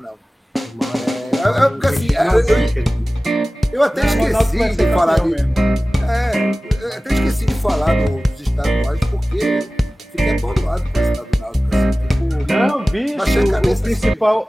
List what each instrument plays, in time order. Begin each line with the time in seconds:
0.55 snare
0.81 snare
0.94 snare
1.07 snare
1.33 snare
1.45 mid tom
1.58 mid tom
1.84 floor tom
1.96 floor tom
2.09 kick, closed hi-hat
2.30 fingered electric bass A#1, closed hi-hat
2.48 fingered electric bass A1, clean electric guitar F3 A#3 D4, closed hi-hat
2.68 closed hi-hat
2.86 fingered electric bass A#1, kick, cross-stick, closed hi-hat
3.07 muted clean electric guitar stroke, closed hi-hat
3.25 clean electric guitar F3 A#3 D4, closed hi-hat
3.44 closed hi-hat
3.63 kick, closed hi-hat
3.84 closed hi-hat
4.02 fingered electric bass G1, clean electric guitar F3 A#3 D4, closed hi-hat
4.22 closed hi-hat
4.40 fingered electric bass F1, kick, cross-stick, closed hi-hat
4.61 closed hi-hat
4.79 fingered electric bass A#1, clean electric guitar F3 A#3 D4, closed hi-hat
4.98 closed hi-hat
5.17 kick, closed hi-hat
5.38 fingered electric bass C2, closed hi-hat
5.56 fingered electric bass A#1, clean electric guitar G3 C4 D#4, closed hi-hat
5.76 closed hi-hat
5.94 fingered electric bass C2, kick, cross-stick, closed hi-hat
6.15 muted clean electric guitar stroke, closed hi-hat
6.33 clean electric guitar G3 C4 D#4, closed hi-hat
6.53 closed hi-hat
6.71 kick, closed hi-hat
6.91 closed hi-hat
7.10 fingered electric bass A1, clean electric guitar G3 C4 D#4, closed hi-hat
7.30 closed hi-hat
7.48 fingered electric bass G1, kick, snare
7.69 snare
7.87 fingered electric bass A1, clean electric guitar G3 C4 D#4, mid tom
8.07 floor tom
8.25 kick, closed hi-hat
8.45 fingered electric bass A#1, closed hi-hat
8.64 fingered electric bass A1, clean electric guitar F3 A#3 D4, closed hi-hat
8.84 closed hi-hat
9.02 fingered electric bass A#1, kick, cross-stick, closed hi-hat
9.22 closed hi-hat
9.40 clean electric guitar F3 A#3 D4, closed hi-hat
9.61 closed hi-hat
9.79 kick, closed hi-hat
10.00 closed hi-hat
10.18 fingered electric bass G1, clean electric guitar F3 A#3 D4, closed hi-hat
10.38 closed hi-hat
10.56 fingered electric bass F1, kick, cross-stick, closed hi-hat
10.77 closed hi-hat
10.95 fingered electric bass A#1, clean electric guitar F3 A#3 D4, closed hi-hat
11.14 closed hi-hat
11.33 kick, closed hi-hat
11.54 fingered electric bass C2, closed hi-hat
11.71 fingered electric bass A#1, clean electric guitar G3 C4 D#4, closed hi-hat
11.92 closed hi-hat
12.10 fingered electric bass C2, kick, cross-stick, closed hi-hat
12.31 closed hi-hat
12.49 clean electric guitar G3 C4 D#4, closed hi-hat
12.69 closed hi-hat
12.87 kick, closed hi-hat
13.07 closed hi-hat
13.26 fingered electric bass A1, clean electric guitar G3 C4 D#4, closed hi-hat
13.46 closed hi-hat
13.64 fingered electric bass G1, kick, cross-stick, closed hi-hat
13.85 closed hi-hat
14.02 fingered electric bass A1, clean electric guitar G3 C4 D#4, closed hi-hat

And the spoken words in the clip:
não. Mário, É, é, porque assim, eu- eu-. Eu até Não, esqueci de falar de. mesmo. É, eu até esqueci de falar do- dos estaduais, porque fiquei atordoado com o resultado do Náutico, assim, tipo. Não, bicho, o, cabeça principal,